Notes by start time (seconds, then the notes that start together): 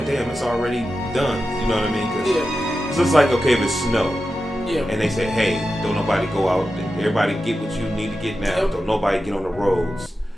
Already playing: D#2 D#3 F#3 A#3 D#4 F#4 A#4 D#5 F#5
0.12 F#3 A#3 F#4 D#5
0.16 F#5
0.31 F#4
0.46 A#3 D#4
0.65 A#3
0.80 F#1 F#2 F#3 A#3 C#4 F#4 C#5 F#5
0.85 A#5
1.00 C#3
1.16 C#3 F#4
1.34 C#5
1.51 A#3 F#4 C#5
1.69 F#5
1.88 A#3 C#6
2.07 C#5
2.26 A#3 D#4 F#4 C#5 B5 D#6
2.44 C#4
2.61 C#3
2.79 C#4
2.96 F#2 C#4 A#5 C#6
3.14 C#3
3.31 A#3 F#4
3.49 C#5
3.66 A#3 F#4 C#5
3.83 F#5
4.01 C#3 C#6
4.18 C#5
4.33 A#3 F#4 C#5 F#5 A#5
4.52 C#4
4.69 C#3 A#3
4.86 C#4
5.02 A1 A2 E3 A3 C#4 C#5 E5 A5
5.21 E3
5.38 E3 E4
5.57 C#5
5.74 C#4 E4 C#5
6.09 E3 C#4 C#5 E5 C#6
6.28 C#5
6.46 F#3 C#4 E4 D#5 F#5
6.66 C#4
6.85 E3
7.04 C#4
7.23 A2 E3 C#4 C#5 E5
7.43 E3
7.63 C#4 E4
7.82 C#5
8.01 C#4 E4 C#5
8.20 E5
8.39 E3 C#6
8.59 C#5
8.76 C#4 E4 C#5
8.97 C#4
9.14 E3 C#4
9.36 C#4
9.52 B1 B2 F#3 B3 B4 D#5
9.72 F#3
9.76 F#2
9.89 B3 D#4 F#4
10.00 D#4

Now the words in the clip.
oh damn, it's already done. You know what I mean? Because Yeah. it's just like okay, if it's snow Yeah. and they say, hey, don't nobody go out. Everybody get what you need to get now. Yep. Don't nobody get on the roads